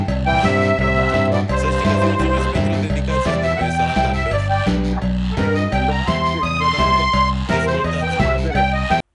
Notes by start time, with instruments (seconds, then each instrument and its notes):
0.08 fingered electric bass C2, cowbell, high conga, long guiro
0.26 trombone E3, accordion G5
0.43 fingered electric bass G2, trombone C3, clean electric guitar E4 G4 C5, accordion E5, cowbell, high conga, short guiro
0.61 short guiro
0.78 fingered electric bass C2, trombone C3, accordion E5, cowbell, high conga, long guiro
1.14 fingered electric bass G2, clean electric guitar E4 G4 C5, cowbell, high conga, short guiro
1.32 trombone B2, accordion D5, short guiro
1.49 fingered electric bass C2, trombone G2, accordion C5, cowbell, high conga, long guiro
1.84 fingered electric bass G2, clean electric guitar E4 G4 B4, cowbell, high conga, short guiro
2.02 high timbale, short guiro
2.20 fingered electric bass C2, cowbell, high conga, high timbale, long guiro
2.37 low timbale
2.55 fingered electric bass G2, clean electric guitar E4 G4 C5, cowbell, high conga, low conga, short guiro
2.72 low timbale, short guiro
2.90 fingered electric bass C2, cowbell, high conga, long guiro
3.08 accordion C5
3.25 fingered electric bass E2, clean electric guitar E4 G4 C5, accordion D5, cowbell, high conga, short guiro
3.43 accordion E5, short guiro
3.56 accordion F#5
3.61 fingered electric bass E2, accordion G5, cowbell, high conga, long guiro
3.96 fingered electric bass C2, clean electric guitar E4 G4 C5, cowbell, high conga, low timbale, short guiro
4.14 accordion E5, short guiro
4.31 fingered electric bass G1, accordion D5, cowbell, high conga, long guiro
4.49 accordion D5 G5
4.66 fingered electric bass B1, clean electric guitar D4 G4 B4, cowbell, high conga, short guiro
4.84 short guiro
5.02 fingered electric bass B1, cowbell, high conga, long guiro
5.32 accordion A4
5.37 fingered electric bass G2, clean electric guitar D4 G4 B4, accordion A#4, cowbell, high conga, low conga, low timbale, short guiro
5.55 accordion D#5, short guiro
5.72 fingered electric bass C2, accordion G5, cowbell, high conga, long guiro
5.90 accordion A#5
6.07 fingered electric bass E2, clean electric guitar E4 G4 C5, accordion C6, cowbell, high conga, short guiro
6.25 short guiro
6.42 fingered electric bass E2, accordion D#6, cowbell, high conga, long guiro
6.61 accordion C6
6.78 fingered electric bass C2, clean electric guitar E4 G4 C5, cowbell, high conga, low timbale, short guiro
6.96 short guiro
7.13 fingered electric bass C2, cowbell, high conga, long guiro
7.49 fingered electric bass E2, clean electric guitar E4 G4 C5, accordion A#4, cowbell, high conga, short guiro
7.66 accordion C5, short guiro
7.84 fingered electric bass E2, accordion D#5, cowbell, high conga, long guiro
8.02 accordion G5
8.19 fingered electric bass C2, clean electric guitar E4 G4 C5, accordion E5, cowbell, high conga, low conga, short guiro
8.38 short guiro
8.51 fingered electric bass C2, accordion F#5
8.55 accordion G5, cowbell, high conga, long guiro
8.73 accordion D#5
8.90 fingered electric bass E2, clean electric guitar E4 G4 C5, accordion G5, cowbell, high conga, short guiro